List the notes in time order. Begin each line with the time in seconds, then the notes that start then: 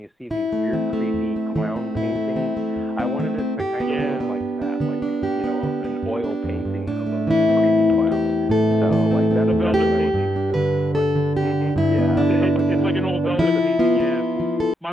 0.30 A2 E4
0.53 A3
0.73 E3 C4
0.93 A3
1.14 E2
1.36 C4
1.56 E3 A3
1.76 C4
1.95 A2 E4
2.16 A3
2.36 E3 C4
2.57 A3
2.76 E2
2.99 C4
3.19 E3 A3
3.39 C4
3.59 G2 G4
3.80 B3
3.98 D3 D4
4.20 B3
4.40 G2
4.62 D4
4.80 D3 B3
5.02 D4
5.22 G2 G4
5.44 B3
5.63 D3 D4
5.84 B3
6.03 G2
6.24 D4
6.44 F2
6.65 G2
6.87 A2 D4
7.07 A3
7.27 E3 E4
7.49 C4
7.90 E2
8.12 G4
8.49 A2 A4
8.71 C4
8.90 E3 A4
9.11 C4
9.31 C4
9.52 E2
9.74 G4
10.14 G2
10.36 D4
10.54 D3 B4
10.95 A4
11.15 D3
11.37 G4
11.76 G2 E4
11.98 B3
12.17 D3 D4
12.59 D4
12.79 D3
13.39 F3 E4
13.79 B3 F4
14.00 B3
14.40 F3
14.60 A4